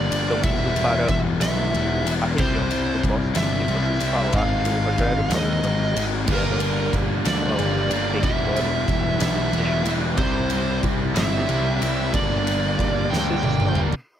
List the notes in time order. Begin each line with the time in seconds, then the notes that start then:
Already playing: G2 D3 G3 A#3 D5
0.10 G1 G3 A#3 D4, ride
0.42 E1 E3 G3 B3 E4 E5, kick, ride
0.75 G3 B3 E4, ride
1.08 E1 E5, kick, ride
1.41 B1 E3 G3 B3 E4 E5, snare, ride
1.74 E1 E3 G3 B3 E4, ride
2.05 E1 G3 B3 E4, ride
2.37 C2 C3 G3 C4 E4 C5, kick, ride
2.70 G3 C4 E4, ride
3.03 C2, kick, ride
3.34 G1 C3 G3 C4 E4 E5, snare, ride
3.67 C2 C3 G3 C4 E4, ride
3.99 C2 G3 C4 E4, ride
4.30 G#1 G#2 D#3 G#3 C4 D#4, kick, ride
4.37 F5
4.64 G#3 C4 D#4, ride
4.98 G#1, kick, ride
5.29 D#2 G#2 D#3 G#3 C4 D#4, snare, ride
5.35 D#5
5.61 G#1 D#3 G#3 C4 D#4, ride
5.94 G#1 G#3 C4 D#4, ride
6.26 G1 G2 D3 G3 A#3 D4, kick, crash
6.33 A#4
6.59 G3 A#3 D4, ride
6.93 G1, kick, ride
7.25 D2 G2 D3 G3 A#3 D4 D5, snare, ride
7.56 G1 D3 G3 A#3 D4, ride
7.89 G1 G3 A#3 D4, ride
8.21 E1 E3 G3 B3 E4 E5, kick, ride
8.54 G3 B3 E4, ride
8.88 E1, kick, ride
9.19 B1 E3 G3 B3 E4 E5, snare, ride
9.51 E1 E3 G3 B3 E4, ride
9.83 E1 G3 B3 E4, ride
10.16 C2 C3 G3 C4 E4 C5, kick, ride
10.49 G3 C4 E4, ride
10.83 C2, kick, ride
11.14 G1 C3 G3 C4 E4 E5, snare, ride
11.47 C2 C3 G3 C4 E4, ride
11.78 C2 G3 C4 E4, ride
12.11 G1 G2 D3 G3 A#3 D4 D5, kick, ride
12.44 G3 A#3 D4, ride
12.79 G1, kick, ride
13.10 D2 G2 D3 G3 A#3 D4 G5, snare
13.42 G1 D3 G3 A#3 D4, high tom
13.60 mid tom
13.74 G1 G3 A#3 D4, mid tom
13.92 floor tom